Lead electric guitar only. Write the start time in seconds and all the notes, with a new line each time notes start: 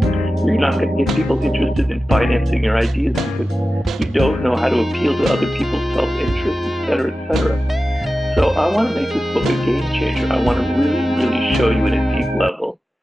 4.57 D#4
4.94 F4
5.28 G#4
5.63 F4
7.70 F5
8.06 D#5
8.42 C5
8.78 A#4
9.11 G#4
9.46 F4
9.81 D#4
10.16 C4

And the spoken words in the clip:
Mm. You're not going to get people interested in financing your ideas because you don't know how to appeal to other people's self-interest, et cetera, et cetera. So I want to make this book a game changer. I want to really, really show you at a deep level